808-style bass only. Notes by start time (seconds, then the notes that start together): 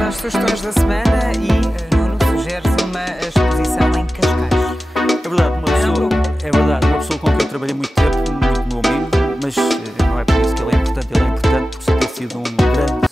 Already playing: G1
0.77 G1
1.05 A1
1.50 A1
1.92 A1
3.36 B1
3.80 B1
4.23 D#2
5.38 C2
5.67 D2
6.11 D2
6.53 D2
7.98 E1
8.42 E1
8.84 G1
10.00 G1
10.28 A1
10.73 A1
11.15 A1
12.59 B1
13.03 B1